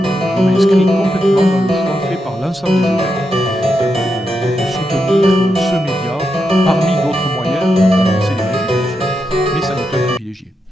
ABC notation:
X:1
M:4/4
L:1/16
Q:1/4=94
K:Bm
V:1 name="Harpsichord"
B8 F6 z2 | B2 c2 d2 e2 f2 g2 f2 e2 | d2 f2 B2 c2 d2 e2 d4 | e d c B A ^G B A G2 F G A B c d |]
V:2 name="Harpsichord" clef=bass
D, E, F, G, F, E, D, G, F,2 E, D, C,4 | F, E, D, C, B,, A,, C, B,, ^A,,2 A,, B,, C, D, E, G, | F,2 E,2 D,2 C, E, F, E, D, C, D,2 E, F, | F,,2 ^G,,2 A,,2 B,,2 C,2 D,2 C,2 B,,2 |]